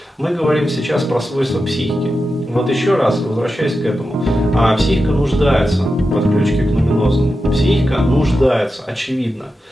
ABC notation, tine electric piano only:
X:1
M:4/4
L:1/16
Q:1/4=113
K:Abmix
V:1 name="Tine electric piano"
z3 [C,F,B,EA]3 z [C,F,B,EB] z3 [G,,C,F,B,EA]3 [C,F,B,EA]2- | [C,F,B,EA]2 z [C,B,EFG]3 z [C,F,B,EA] z3 [C,F,B,EA]3 z [C,F,B,EF] | [C,F,B,EA]3 z [C,F,B,EB]3 z [C,F,B,EA]3 z [C,F,B,EF]2 [C,F,B,EA]2- | [C,F,B,EA]3 z [C,F,B,EA]3 z [C,F,B,EA]3 z [C,F,B,EF]3 z |]